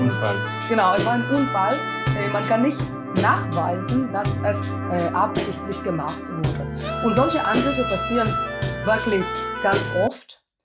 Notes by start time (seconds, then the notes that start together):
Already playing: A2 F#3 A3 D4 E4 D5
0.09 B4
0.24 closed hi-hat
0.46 A4
0.61 closed hi-hat
0.83 B4
0.97 B2, snare, closed hi-hat
1.33 A4, closed hi-hat
1.70 closed hi-hat
2.05 C3 G3 C4 D4 E4, kick, closed hi-hat
2.43 closed hi-hat
2.79 kick, closed hi-hat
3.16 A2, snare, closed hi-hat
3.52 closed hi-hat
3.88 kick, closed hi-hat
4.25 G2, kick, closed hi-hat
4.62 closed hi-hat
4.99 closed hi-hat
5.35 E2, snare, closed hi-hat
5.71 closed hi-hat
6.08 closed hi-hat
6.43 D2 A3 B3 F4 G4, kick, closed hi-hat
6.80 E5, closed hi-hat
7.16 kick, closed hi-hat
7.53 C2, snare, closed hi-hat
7.89 closed hi-hat
8.26 kick, closed hi-hat
8.47 D5
8.62 B1, kick, closed hi-hat
8.84 B4
8.99 closed hi-hat
9.20 A4
9.35 closed hi-hat
9.55 B4
9.71 A1, snare, closed hi-hat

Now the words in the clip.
Ein Unfall. Genau, es war ein Unfall. Äh, man kann nicht nachweisen, dass es äh, absichtlich gemacht wurde. Und solche Angriffe passieren wirklich ganz oft